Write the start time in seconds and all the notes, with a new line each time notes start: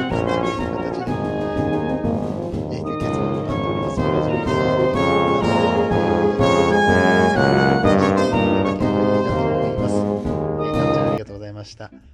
Already playing: C4 F#5
0.10 A#1 C#4 A#4 A#5, concert bass drum, snare
0.26 F#3 C#4 F#4 C5 C6
0.42 F#3 C#4 F#4 C#5 C#6, snare
0.58 A#1 A#4 A#5, concert bass drum, snare
0.74 F#3 C#4 F#4 A#4 A#5
0.91 F#3 C#4 F#4 G#4 G#5
1.00 F#4 F#5
1.06 G#1 D#4 G#4 G#5, concert bass drum, snare, crash
1.23 G#3 C#4 D#4, snare
1.39 G#3 C#4 D#4, snare
1.55 D#2 C#4, concert bass drum, snare
1.71 G#3 C#4 D#4, snare
1.81 A#3
1.88 G#3 C4 C#4 D#4, snare
2.03 G#1 A#3, concert bass drum, snare
2.19 G#3 C4 D#4
2.29 F#3
2.36 F3 G#3 C4 D#4
2.52 D#2 G#3, concert bass drum, snare
2.68 G#3 A#3 C4 D#4
2.77 G#3
2.84 D#3 G#3 C4 D#4 D#5 D#6
3.00 C#2 F3 C#4, concert bass drum, snare, crash
3.17 G#3 C#4 F4
3.32 G#3 C#4 F4, snare
3.48 G#1 C#3 C#5 C#6, concert bass drum, snare
3.65 G#3 C#4 F4
3.81 G#3 C#4 F4, snare
3.97 D#2 C3 F#3 D#4 C5 C6, concert bass drum, snare
4.14 C4 F#4
4.29 A#2 C4 F#4 A#4 A#5
4.45 D#2 C3 C5 C6, concert bass drum, snare
4.62 C4 F#4
4.78 C4 F#4, snare
4.93 F2 C#3 G#3 C#4 C#5 C#6, concert bass drum, snare, crash
5.11 G#3 C#4 G#4
5.26 G#3 C#4 G#4, snare
5.41 F2 A#2 A#4 A#5, concert bass drum, snare
5.58 G#3 C#4 G#4
5.74 G#3 C#4 G#4, snare
5.90 F2 G#2 G#4 G#5, concert bass drum, snare
6.07 G#3 C#4 G#4
6.22 G#3 C#4 G#4
6.38 F2 C#3 C#5 C#6, concert bass drum, snare
6.54 G#3 C#4 G#4
6.70 G#3 C#4 G#4 G#5 G#6, snare
6.87 F#2 A#3 C#4, concert bass drum, snare, crash
7.03 A#3 C#4 F#4
7.19 A#3 C#4 F#4, snare
7.35 C#2 F#3 F#5 F#6, concert bass drum, snare
7.51 A#3 C#4 F#4
7.67 A#3 C#4 F#4, snare
7.83 G2 D#3 D#4 D#5 D#6, concert bass drum, snare
8.00 C#3 A#3 C#4 D#4 C#5 C#6
8.16 C3 A#3 C#4 D#4 C5 C6
8.32 G2 A#2 A#4 A#5, concert bass drum, snare
8.48 A#3 C#4 D#4
8.64 C#3 A#3 C#4 D#4 C#5 C#6, snare
8.80 G#2 C3 G#3 D#4 C5 C6, concert bass drum, snare, crash
8.97 G#3 D#4 G#4
9.13 G#3 D#4 G#4, snare
9.28 D#2 A#3, concert bass drum, snare
9.45 G#3 D#4 G#4
9.61 G#3 D#4 G#4, snare
9.76 G#2 G#3, concert bass drum, snare
9.93 G#3 D#4 G#4
10.09 F#3 G#3 D#4 G#4
10.25 D#2 G#3, concert bass drum, snare
10.42 G#3 D#4 G#4
10.57 D#3 G#3 D#4 G#4 D#5 D#6
10.73 C#2 G#3 F4, concert bass drum, snare, crash
10.89 G#3 F4 G#4
11.06 G#3 F4 G#4, snare